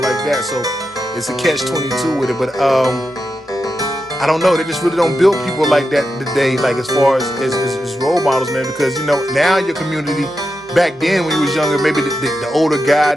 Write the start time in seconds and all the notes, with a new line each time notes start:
0.03 G#2 G#4 E5
0.19 F5
0.33 A4 E5
0.49 C5
0.64 B4 D5
0.80 E5
0.96 A2 C5
1.27 B2
1.44 D5
1.60 C3 E5
1.75 D5
1.91 B2 B4 D#5
2.23 A2
2.54 G2
2.69 A2
2.84 B2 E5
3.16 A2
3.48 G2
3.64 A2
3.79 C#3 A4 G5
4.10 D3 F5
4.41 E3 E5
4.55 F5
4.72 D3 G5
5.02 C3 F5
5.33 B2 E5
5.48 F5
5.64 C3 F4 A5
5.96 A#2 D#4
6.26 A2 F4
6.42 C3
6.58 D3 F#4 F#5
6.89 C3 G4 D5
7.20 A#2 A4 F#5
7.37 C3
7.52 G2 G4 G5
8.01 F4
8.17 G4
8.32 A4
8.48 A#4
8.64 C5
8.80 A#4
8.96 A4
9.12 G4
9.28 F4
9.43 G3 D4 G5
9.76 F3 D#4
10.07 D#3 F4
10.22 F3
10.37 G3 G4
10.69 F3
11.01 D#3
11.16 F3
11.30 F#3 A4 A5
11.47 A#4
11.63 G3 A4
11.78 F#4
11.95 A3 G4
12.10 A4
12.26 A#3 F4 A#5
12.73 G4
12.87 A4
13.04 G4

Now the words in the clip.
like that. So it's a catch twenty two with it. But um, I don't know. They just really don't build people like that today. Like as far as as, as, role models, man. Because you know now your community. Back then, when you was younger, maybe the, the, the older guy,